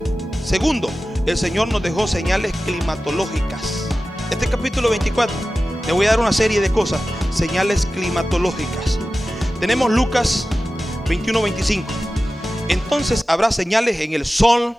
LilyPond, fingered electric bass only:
\new Staff \with { instrumentName = "Fingered electric bass" } { \clef bass \time 4/4 \key a \major \tempo 4 = 109 e,8 e,,8 e,8 e,,8 e,8 e,,8 e,8 e,,8 | d,8 a,,8 d,8 a,,8 d,8 a,,8 d,8 a,,8 | e,8 e,,8 e,8 e,,8 e,8 e,,8 e,8 e,,8 | e,8 e,,8 e,8 e,,8 e,8 e,,8 e,8 e,,8 |
e,8 e,,8 e,8 e,,8 e,8 e,,8 e,8 e,,8 | d,8 a,,8 d,8 a,,8 d,8 a,,8 d,8 a,,8 | }